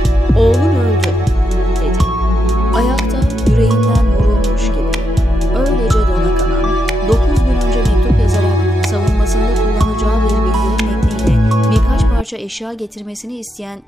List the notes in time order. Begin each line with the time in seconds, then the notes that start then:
Already playing: E4 F#4 G#5
0.05 F#1 F#3 A4 E5, kick, closed hi-hat
0.29 F#2, kick
0.54 closed hi-hat
1.03 finger snap, closed hi-hat
1.27 F#1, kick, closed hi-hat
1.51 closed hi-hat
1.76 closed hi-hat
2.00 A1 A3 C#4 E4 B4 C#5 C#6, kick, closed hi-hat
2.49 closed hi-hat
2.73 B5, open hi-hat
2.98 finger snap, closed hi-hat
3.22 A1, kick, closed hi-hat
3.30 closed hi-hat
3.38 closed hi-hat
3.46 A2, kick, closed hi-hat
3.70 C#6, closed hi-hat
3.83 closed hi-hat
3.95 E1 E3 E4 F#4 D5 G#5, kick, closed hi-hat
4.20 E1 E3, kick
4.44 closed hi-hat
4.69 E3
4.93 finger snap, closed hi-hat
5.17 E1 E3, kick, closed hi-hat
5.41 closed hi-hat
5.66 closed hi-hat
5.90 E1 E3 E6, kick, closed hi-hat
6.15 E3
6.39 closed hi-hat
6.64 E3 D6
6.88 finger snap, closed hi-hat
7.12 E1 E3, kick, closed hi-hat
7.36 E1, kick, closed hi-hat
7.61 closed hi-hat
7.85 F#1 F#3 A4 E5, kick, closed hi-hat
8.10 F#2 F#3, kick
8.34 closed hi-hat
8.59 F#3
8.83 finger snap, closed hi-hat
9.07 F#1 F#3, kick, closed hi-hat
9.32 closed hi-hat
9.56 closed hi-hat
9.80 A1 A3 C#4 E4 B4 C#5 C#6, kick, closed hi-hat
10.05 A3
10.29 closed hi-hat
10.54 A3 B5, open hi-hat
10.78 finger snap, closed hi-hat
11.03 A1 A3, kick, closed hi-hat
11.11 closed hi-hat
11.19 closed hi-hat
11.27 A2, kick, closed hi-hat
11.51 C#6, closed hi-hat
11.64 closed hi-hat
11.75 E1 E3 E4 F#4 D5 G#5, kick, closed hi-hat
12.00 E1 E3, kick